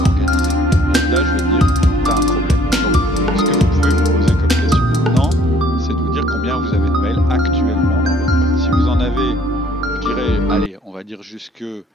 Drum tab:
HH |x-----------x--x--x--x--x-----------x-----------x-----------x-----------x-----------x---x---x---|x-----------x--x--x--x--x-----------x-----------x-----------x-----------x-----------x---x---x---|x-----------x---x---x---x-----------x-----------x-----------x-----------x-----------x---x---x---|------------------------------------------------------------------------------------------------|
SD |------------------------------------------------o-----------------------------------------------|------------------------------------------------o-----------------------------r-----------------|------------------------------------------------o-----------------------------r-----------------|------------------------------------------------------------------------------------------------|
BD |o-----------------------------------o-----------------------------------------------o-----------|o-----------------------------------o-----------------------o-----------------------------------|o-----------------------------------o-----------------------o-----------------------o-----------|------------------------------------------------------------------------------------------------|

HH |------------------------------------------------------------------------------------------------|------------------------------------------------------------------------------------------------|
SD |------------------------------------------------------------------------------------------------|------------------------------------------------------------------------------------------------|
BD |------------------------------------------------------------------------------------------------|------------------------------------------------------------------------------------------------|